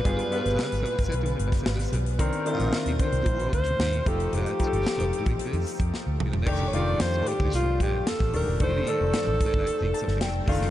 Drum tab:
CC |----------------|----------------|----------------|x---------------|
HH |xxxx-xxxxxxx-xxx|xxxx-xxxxxxx-xxx|xxxx-xxxxxxx----|--x-x-x-x-x-x-o-|
SD |----o------ooo--|----o-------o---|----o-------o---|----o-------oo--|
T2 |----------------|----------------|--------------o-|----------------|
FT |----------------|----------------|---------------o|----------------|
BD |o------o---o----|o-----o-o-o---o-|--o----o---o----|o------o--o--o--|

CC |----------------|
HH |x-x-x-x-x-x-x-o-|
SD |----o------oo--o|
T2 |----------------|
FT |----------------|
BD |o-----oo------o-|